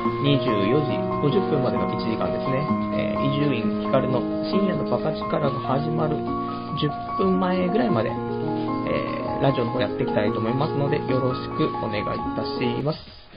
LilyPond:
<<
  \new Staff \with { instrumentName = "Grand piano" } { \time 3/4 \key bes \minor \tempo 4 = 71 c'''16 ees''16 c'''16 ges'16 ees''16 c'''16 ges'16 ees''16 c'''16 ges'16 ees''16 c'''16 | c'''16 ees''16 c'''16 aes'16 ees''16 c'''16 aes'16 ees''16 c'''16 aes'16 ees''16 c'''16 | des'''16 f''16 f'16 f''16 des'''16 ees'''16 des'''16 f''16 des'''16 f''16 f'16 f''16 | c'''16 aes''16 aes'16 aes''16 c'''16 des'''16 c'''16 aes''16 c'''16 aes''16 aes'16 aes''16 |
des'''16 aes''16 aes'16 aes''16 des'''16 ees'''16 des'''16 aes''16 des'''16 aes''16 aes'16 aes''16 | }
  \new Staff \with { instrumentName = "Grand piano" } { \time 3/4 \key bes \minor bes,8 ees'8 ges8 bes8 ges4 | aes,8 ees'8 aes8 ees8 aes4 | \tuplet 3/2 { bes,8 bes8 f8 } des'8 r8 \tuplet 3/2 { r8 des'8 bes8 } | \tuplet 3/2 { bes,8 bes8 ees8 c'4 ees'8~ ees'8 c'8 bes8 } |
\tuplet 3/2 { bes,8 bes8 f8 } des'8 r8 \tuplet 3/2 { r8 des'8 bes8 } | }
>>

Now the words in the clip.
24時50分までの1時間ですね、え、伊集院光の深夜のバカ力が始まる 10分前ぐらいまで、え、ラジオの方やっていきたいと思いますので、よろしくお願いいたします。